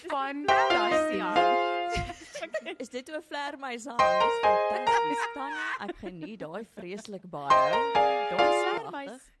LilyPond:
\new Staff \with { instrumentName = "Grand piano" } { \time 4/4 \key c \minor \tempo 4 = 136 r4 <g' c'' e'' g''>8 <f' f''>8 <ees' ees''>4 <f' aes' c'' f''>4~ | <f' aes' c'' f''>8 r2. r8 | r4 <c'' ees'' g'' c'''>8 <bes' bes''>8 <aes' c'' ees'' aes''>4 <bes' bes''>4~ | <bes' bes''>8 r2. r8 |
r4 <c'' ees'' g'' c'''>8 <bes' bes''>8 <aes' d'' f'' aes''>4 <f' aes' d'' f''>4 | }